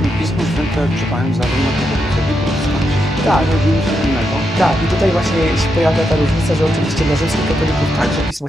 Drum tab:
CC |--------|xxxxxxxx|xxxxxxxx|xxxxxxxx|
HH |o-o-o---|--------|--------|--------|
SD |--o-----|--o---o-|--o---o-|--o---o-|
BD |o--oo---|o--oo--o|o--oo--o|---oo--o|

CC |xxxxxx--|xxxxxxxx|
HH |--------|--------|
SD |--o---oo|--o---o-|
BD |o--oo---|o--oo--o|